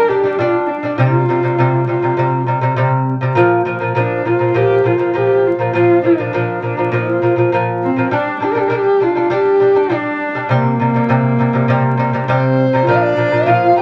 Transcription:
0.08 lute G3 D4, horsehead fiddle G4
0.23 lute G3 D4
0.37 lute G3 D4, horsehead fiddle F4
0.67 horsehead fiddle D4
0.83 lute G3 D4
0.98 lute C3 G3, horsehead fiddle F4
1.29 lute C3 G3
1.43 lute C3 G3
1.58 lute C3 G3
1.87 lute C3 G3, horsehead fiddle F4
2.02 lute C3 G3
2.17 lute C3 G3
2.46 lute C3 G3
2.61 lute C3 G3
2.76 lute C3 G3
3.21 lute C3 G3
3.35 lute A#2 F3
3.65 lute A#2 F3
3.80 lute A#2 F3
3.95 lute A#2 F3, horsehead fiddle D4
4.25 lute A#2 F3, horsehead fiddle F4
4.39 lute A#2 F3
4.54 lute A#2 F3, horsehead fiddle G4
4.84 lute A#2 F3, horsehead fiddle F4
4.98 lute A#2 F3
5.14 lute A#2 F3, horsehead fiddle G4
5.47 horsehead fiddle F4
5.59 lute A#2 F3
5.73 lute A#2 F3, horsehead fiddle F4
6.03 lute A#2 F3, horsehead fiddle D4
6.18 lute A#2 F3
6.33 lute A#2 F3
6.62 lute A#2 F3, horsehead fiddle D4
6.77 lute A#2 F3
6.92 lute A#2 F3
6.96 horsehead fiddle F4
7.22 lute A#2 F3
7.36 lute A#2 F3
7.52 lute A#2 F3
7.83 horsehead fiddle C4
7.96 lute A#2 F3
8.11 lute G3 D4, horsehead fiddle D4
8.40 lute G3 D4, horsehead fiddle G4
8.52 lute G3, horsehead fiddle A#4
8.57 lute D4, horsehead fiddle G4
8.68 lute G3 D4, horsehead fiddle A#4
8.75 horsehead fiddle G4
9.00 lute G3 D4, horsehead fiddle F4
9.15 lute G3 D4
9.30 lute G3 D4, horsehead fiddle G4
9.60 lute G3 D4
9.75 lute G3 D4
9.90 lute G3 D4, horsehead fiddle D4
10.35 lute G3 D4
10.49 lute C3 G3, horsehead fiddle A#3
10.80 lute C3 G3
10.94 lute C3 G3
11.09 lute C3 G3
11.39 lute C3 G3
11.53 lute C3 G3
11.68 lute C3 G3
11.97 lute C3 G3
12.13 lute C3 G3
12.23 horsehead fiddle D4
12.28 lute C3 G3, horsehead fiddle C4, dizi C5
12.73 lute C3 G3
12.82 horsehead fiddle F4
12.87 lute A#2 F3, horsehead fiddle D4, dizi D5
12.95 dizi F5
13.01 dizi D5
13.17 lute A#2 F3
13.31 lute A#2 F3
13.46 lute A#2 F3, horsehead fiddle F4, dizi F5
13.76 lute A#2 F3, dizi G5

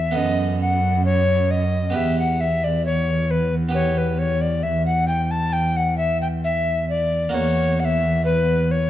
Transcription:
Already playing: harpsichord E2 E4 B4, cello E2, recorder E5
0.11 harpsichord B3 A4 B4
0.16 harpsichord F#2, cello F#2, recorder D#5
0.61 recorder F#5
1.05 recorder C#5
1.51 recorder D#5
1.90 harpsichord B3 G4 B4
1.95 harpsichord E2, cello E2, recorder E5
2.19 recorder F#5
2.41 recorder E5
2.64 recorder D5
2.86 recorder C#5
3.31 recorder B4
3.69 harpsichord B3 G4 B4
3.75 recorder C#5
3.98 recorder B4
4.19 recorder C#5
4.41 recorder D5
4.63 recorder E5
4.86 recorder F#5
5.08 recorder G5
5.31 recorder A5
5.53 recorder G5
5.77 recorder F#5
5.98 recorder E5
6.22 recorder G5
6.44 recorder E5
6.90 recorder D5
7.29 harpsichord A#3 F#4
7.33 cello E2, harpsichord E2, recorder C#5
7.80 recorder F#5
7.85 recorder E5
8.25 recorder B4
8.71 recorder C#5

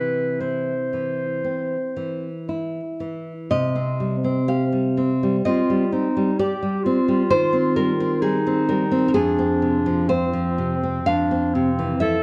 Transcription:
Already playing: nylon-string guitar C3 E3, clarinet B4
0.40 nylon-string guitar E4, clarinet C5
0.93 nylon-string guitar E3
1.45 nylon-string guitar C4
1.97 nylon-string guitar E3
2.49 nylon-string guitar E4
3.00 nylon-string guitar E3
3.51 nylon-string guitar C3 D#5
3.75 nylon-string guitar C4
4.00 nylon-string guitar G3
4.24 nylon-string guitar C4
4.48 nylon-string guitar G4 F5
4.72 nylon-string guitar G3
4.97 nylon-string guitar C4
5.23 nylon-string guitar G3
5.45 nylon-string guitar C4 D#5, clarinet F4
5.70 nylon-string guitar G3
5.92 nylon-string guitar C4, clarinet D#4
6.17 nylon-string guitar G3
6.39 clarinet G4, nylon-string guitar G4 D5
6.63 nylon-string guitar G3
6.84 nylon-string guitar C4, clarinet F4
7.08 nylon-string guitar G3
7.30 nylon-string guitar D#3 C5
7.53 nylon-string guitar C4
7.76 nylon-string guitar G3 A#4
8.00 nylon-string guitar C4
8.22 nylon-string guitar G3 G#4, clarinet D#4
8.47 nylon-string guitar C4
8.69 nylon-string guitar G3 A#4
8.91 nylon-string guitar C4
9.08 nylon-string guitar A#4
9.14 nylon-string guitar F2 G#4, clarinet D4
9.39 nylon-string guitar C4
9.62 nylon-string guitar C3
9.86 nylon-string guitar F3
10.09 clarinet C4, nylon-string guitar F4 C5
10.33 nylon-string guitar F3
10.58 nylon-string guitar C3
10.83 nylon-string guitar C4
11.06 nylon-string guitar F2 F5, clarinet D4
11.31 nylon-string guitar C4
11.55 nylon-string guitar C3, clarinet C4
11.79 nylon-string guitar E3
12.00 nylon-string guitar E4 E5, clarinet A4

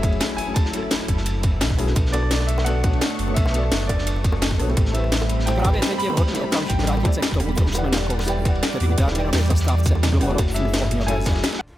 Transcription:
Already playing: sub bass F#1, analog synth pad E4, grand piano E5
0.00 felt piano F#3 A3 C#4, kick, closed hi-hat
0.04 felt piano E4 G#4, ride
0.12 ride
0.20 snare, closed hi-hat, ride
0.30 cross-stick
0.37 grand piano G#5, open hi-hat, ride
0.46 felt piano F#3 A3 C#4 E4 G#4
0.54 grand piano A5, kick, closed hi-hat, ride
0.65 snare
0.70 felt piano F#3 A3 C#4, closed hi-hat, ride
0.75 felt piano E4 A4
0.83 cross-stick
0.91 snare, closed hi-hat, ride
1.00 cross-stick, snare
1.08 sub bass F#1, kick, closed hi-hat, ride
1.17 snare
1.26 closed hi-hat, ride
1.43 kick, closed hi-hat, ride
1.61 sub bass B1, snare, closed hi-hat, ride
1.70 kick, snare
1.77 felt piano F#3 A3 C#4 E4 G#4, cross-stick, open hi-hat, ride
1.86 felt piano B3 D4 F#4 A4 B4, snare
1.96 sub bass B1, analog synth pad A3 D4 C#6, kick, closed hi-hat, ride, high bongo
2.06 snare
2.10 felt piano B3 D4 F#4, grand piano D5, closed hi-hat, ride, high bongo
2.15 felt piano A4 D5
2.23 cross-stick
2.31 snare, closed hi-hat, ride
2.40 snare, high bongo
2.47 grand piano E5, closed hi-hat, ride
2.58 snare, high bongo
2.65 felt piano B3 D4 F#4 A4 D5, grand piano F#5, closed hi-hat, ride
2.81 felt piano B3 D4 F#4, kick, closed hi-hat, ride, high bongo
2.86 felt piano A4 C#5
2.93 ride
3.01 snare, closed hi-hat, ride, high bongo
3.11 cross-stick
3.19 sub bass F#1, open hi-hat, ride
3.27 felt piano B3 D4 F#4 A4 C#5, high bongo, high conga
3.34 sub bass B1, grand piano E5, kick, closed hi-hat, ride
3.45 snare, high bongo
3.51 felt piano B3 D4 F#4, closed hi-hat, ride
3.56 felt piano A4 D5
3.63 cross-stick
3.72 sub bass F#1, snare, closed hi-hat, ride, high bongo
3.81 snare
3.87 grand piano D5, kick, closed hi-hat, ride, high bongo
3.98 snare
4.07 closed hi-hat, ride
4.16 high bongo
4.24 kick, closed hi-hat, ride
4.32 high bongo
4.42 snare, closed hi-hat, ride
4.51 kick, snare
4.58 sub bass B1, felt piano B3 D4 F#4 A4 C#5, cross-stick, open hi-hat, ride, high bongo
4.67 felt piano A3 C4 E4 G4 A4, ride, high conga
4.77 sub bass A1, analog synth pad G3 C4 B5, kick, closed hi-hat, ride, high bongo
4.86 snare
4.91 felt piano A3 C4 E4, grand piano E5, closed hi-hat, ride
4.96 felt piano G4 B4
5.04 cross-stick, high bongo
5.12 snare, closed hi-hat, ride
5.21 snare, high bongo
5.29 closed hi-hat, ride
5.40 snare
5.46 felt piano A3 C4 E4 G4 C5, grand piano G5, closed hi-hat, ride, high bongo
5.61 felt piano A3 C4 E4, kick, closed hi-hat, ride, high bongo
5.68 felt piano B4
5.73 ride
5.82 snare, closed hi-hat, ride
5.91 cross-stick, high bongo
5.98 grand piano B5, open hi-hat, ride
6.07 felt piano A3 C4 E4 G4 B4, high bongo, high conga
6.17 kick, closed hi-hat, ride
6.27 snare
6.31 felt piano A3 C4 E4, closed hi-hat, ride, high bongo
6.37 felt piano G4 C5
6.44 cross-stick
6.52 snare, closed hi-hat, ride, high bongo
6.61 cross-stick, snare
6.69 sub bass A1, grand piano G5, kick, closed hi-hat, ride
6.79 snare, high bongo
6.87 closed hi-hat, ride
6.97 high bongo
7.03 felt piano A3 C4 E4 G4 D5, kick, closed hi-hat, ride
7.22 snare, closed hi-hat, ride, high bongo
7.32 sub bass E1, kick, snare
7.40 cross-stick, open hi-hat, ride, high bongo
7.48 ride, high conga
7.56 sub bass E1, analog synth pad D5, kick, closed hi-hat, ride, high bongo
7.66 snare
7.72 felt piano E4 G4 B4, closed hi-hat, ride, high bongo
7.77 felt piano D5 F#5
7.84 cross-stick
7.93 snare, closed hi-hat, ride
8.02 snare, high bongo
8.10 closed hi-hat, ride
8.19 snare, high bongo
8.26 felt piano E4 G4 B4 D5 G5, closed hi-hat, ride
8.42 felt piano E4 G4 B4, kick, closed hi-hat
8.46 felt piano D5 F#5, ride, high bongo
8.55 ride
8.63 snare, closed hi-hat, ride, high bongo
8.72 cross-stick
8.80 sub bass E2, open hi-hat, ride
8.88 felt piano E4 G4 B4 D5 F#5, high bongo, high conga
8.98 sub bass E1, kick, closed hi-hat, ride
9.08 snare, high bongo
9.12 felt piano E4 G4 B4, closed hi-hat, ride
9.17 felt piano D5 G5
9.24 cross-stick
9.33 sub bass E2, snare, closed hi-hat, ride, high bongo
9.43 snare
9.50 kick, closed hi-hat, ride, high bongo
9.60 snare
9.68 closed hi-hat, ride
9.78 high bongo
9.86 kick, closed hi-hat, ride
9.95 high bongo
10.03 snare, closed hi-hat, ride
10.12 kick, snare
10.19 sub bass E1, felt piano E4 G4 B4 D5 F#5, cross-stick, open hi-hat, ride, high bongo
10.28 felt piano F#3 A3 C#4 E4 F#4, ride, high conga
10.38 sub bass F#1, analog synth pad E4, kick, closed hi-hat, ride, high bongo
10.47 snare
10.52 felt piano F#3 A3 C#4, grand piano E5, closed hi-hat, ride
10.58 felt piano E4 G#4
10.65 cross-stick, high bongo
10.74 snare, closed hi-hat, ride
10.83 snare, high bongo
10.91 closed hi-hat, ride
11.00 snare
11.07 felt piano F#3 A3 C#4 E4 A4, grand piano G#5, closed hi-hat, ride, high bongo
11.23 felt piano F#3 A3 C#4, kick, snare, closed hi-hat
11.27 felt piano E4 G#4, ride, high bongo
11.36 snare, ride
11.43 snare, closed hi-hat, ride
11.52 cross-stick, snare, ride, high bongo

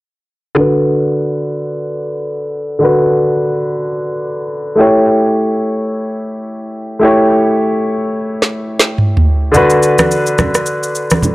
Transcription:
0.55 grand piano D3 D4 F#4
0.60 grand piano B4
2.79 grand piano D3 D4 F#4
2.84 grand piano B4
4.75 grand piano A3 E4 G4
4.80 grand piano C#5
6.99 grand piano A3 E4 G4
7.04 grand piano C#5
8.42 snare
8.79 snare
8.98 mid tom
9.17 floor tom
9.52 grand piano D3 D4 F#4, low conga, shaker
9.57 grand piano B4
9.70 shaker
9.83 shaker
9.98 cross-stick, high conga, shaker
10.11 shaker
10.27 shaker
10.38 cross-stick, high conga, low conga, shaker
10.55 cross-stick, shaker
10.66 shaker
10.83 shaker
10.95 shaker
11.10 cross-stick, high conga, shaker
11.23 low conga, shaker

